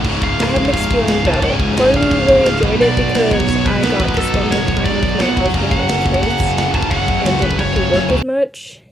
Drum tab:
CC |x-x-x-x-x-x-x-x-|x-x-x-x-x-x-x-x-|x-x-x-x-x-x-x-x-|x-x-x-x-x-x-x-x-|
SD |----o-------o---|----o-------o---|----o-------o---|----o-------o---|
FT |----------------|----------------|----------------|----------------|
BD |o-o---ooo-o---oo|o-o---ooo-o---o-|--o---ooo-o---oo|o-o---ooo-o---oo|

CC |x-x-x-x-x-x-x-x-|x-x-x-x-x-x-----|
SD |----o-------o---|----o-------o---|
FT |----------------|--------------o-|
BD |o-o---ooo-o---oo|o-o---ooo-o-----|